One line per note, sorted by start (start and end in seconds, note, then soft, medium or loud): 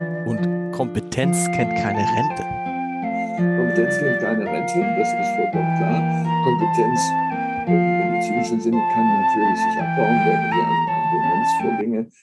0.00 1.18 D3 soft
0.00 0.37 E3 soft
0.00 0.19 F3 soft
0.00 0.78 D5 medium
0.37 1.06 F3 soft
0.81 1.21 D4 soft
1.22 3.35 F3 medium
1.22 1.96 F5 medium
1.59 2.16 A3 soft
1.94 2.52 A4 medium
1.94 2.32 A5 medium
2.30 2.88 C5 medium
2.30 3.05 G5 medium
2.66 3.24 C4 medium
3.02 3.39 A3 medium
3.02 3.40 F5 medium
3.37 5.49 F3 medium
3.37 4.48 D5 medium
3.74 4.32 G3 soft
4.09 4.68 G4 medium
4.46 5.03 A#4 medium
4.46 5.53 F5 medium
4.81 5.39 A#3 medium
5.17 5.53 G3 soft
5.53 7.62 E3 medium
5.53 6.23 G5 medium
5.89 6.46 A#3 medium
6.24 6.61 A#4 medium
6.24 6.62 A#5 medium
6.60 7.17 C5 medium
6.60 7.32 A5 medium
6.96 7.52 C4 medium
7.30 7.67 A#3 medium
7.30 7.66 G5 medium
7.67 9.76 F3 medium
7.67 8.46 F5 medium
8.01 8.58 A3 medium
8.37 8.72 A4 medium
8.72 9.30 C5 medium
8.72 9.81 A5 medium
9.08 9.66 C4 medium
9.44 9.80 A3 medium
9.79 11.81 E3 medium
9.79 10.53 G5 loud
10.15 10.74 A3 medium
10.51 10.87 A4 medium
10.51 10.90 A#5 medium
10.87 11.44 C#5 medium
10.87 11.61 A5 medium
11.23 11.80 C#4 medium
11.59 11.81 A3 medium
11.59 11.81 G5 medium